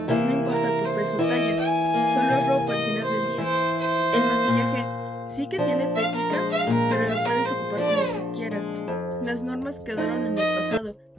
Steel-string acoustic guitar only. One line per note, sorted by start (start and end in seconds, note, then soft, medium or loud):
0.08 1.19 C3 medium
0.08 1.17 E3 medium
0.08 1.93 A#3 medium
0.08 1.17 E4 medium
1.19 3.37 E3 medium
1.19 3.37 E4 medium
1.94 4.12 A#3 medium
2.29 3.39 C3 medium
3.38 4.44 E3 medium
3.38 4.44 E4 medium
4.13 4.45 A#3 medium
4.48 6.66 A#2 medium
5.58 7.77 F3 medium
5.58 7.76 D4 medium
6.30 8.50 G#3 medium
6.67 8.88 A#2 medium
7.77 9.97 F3 medium
7.77 8.84 D4 medium
8.51 8.88 G#3 medium
8.88 10.77 F2 medium
9.97 10.77 F3 medium
9.97 10.77 D#4 medium
10.72 10.77 A3 medium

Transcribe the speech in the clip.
no importa tu peso o talla, solo es ropa al final del día. El maquillaje sí que tiene técnica, pero lo puedes ocupar como tú quieras. Las normas quedaron en el pasado,